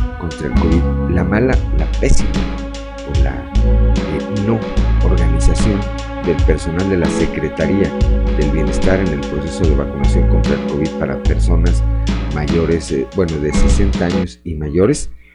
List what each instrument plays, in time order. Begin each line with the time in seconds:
Already playing: string section B3
0.31 closed hi-hat
0.51 fingered electric bass C#2, vibraphone G#3
0.56 vibraphone C#4, snare
0.60 vibraphone B4
0.71 fingered electric bass C#2, closed hi-hat
1.52 fingered electric bass G#1, string section C#4, kick, closed hi-hat
1.79 snare
1.93 closed hi-hat
2.19 snare
2.34 snare, closed hi-hat
2.58 closed hi-hat
2.74 closed hi-hat
2.98 closed hi-hat
3.14 kick, closed hi-hat
3.51 fingered electric bass A1, vibraphone G#3
3.55 vibraphone F#4, closed hi-hat
3.60 vibraphone B4
3.96 snare, closed hi-hat
4.20 closed hi-hat
4.36 closed hi-hat
4.62 snare
4.77 fingered electric bass A1, snare, closed hi-hat
5.01 closed hi-hat
5.18 closed hi-hat
5.41 closed hi-hat
5.58 snare, closed hi-hat
5.82 closed hi-hat
5.98 closed hi-hat
6.24 snare
6.39 kick, closed hi-hat
6.79 closed hi-hat
7.02 vibraphone A3 E4 G#4, snare
7.06 vibraphone B4
7.20 closed hi-hat
7.57 vibraphone G#3, closed hi-hat
7.62 vibraphone F#4
7.66 vibraphone B4
7.84 closed hi-hat
8.01 fingered electric bass G#1, kick, closed hi-hat
8.27 snare
8.41 closed hi-hat
8.67 snare
8.82 snare, closed hi-hat
9.06 closed hi-hat
9.23 closed hi-hat
9.47 closed hi-hat
9.63 kick, closed hi-hat
10.00 fingered electric bass A1, vibraphone G#3
10.04 vibraphone F#4, closed hi-hat
10.09 vibraphone B4
10.44 snare, closed hi-hat
10.68 closed hi-hat
10.85 closed hi-hat
11.25 fingered electric bass A1, kick, closed hi-hat
11.66 closed hi-hat
12.07 snare, closed hi-hat
12.31 closed hi-hat
12.48 snare, closed hi-hat
12.71 closed hi-hat
12.88 closed hi-hat
13.12 closed hi-hat
13.28 closed hi-hat
13.51 vibraphone G#3 C#4, snare
13.55 vibraphone B4
13.69 fingered electric bass B1, snare, closed hi-hat
13.93 snare, closed hi-hat
14.08 vibraphone G#3 F#4, snare, closed hi-hat
14.13 vibraphone B4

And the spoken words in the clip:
contra el COVID, la mala, la pésima o la eh, no organización del personal de la Secretaría del Bienestar en el proceso de vacunación contra el COVID para personas mayores, eh, bueno, de 60 años y mayores,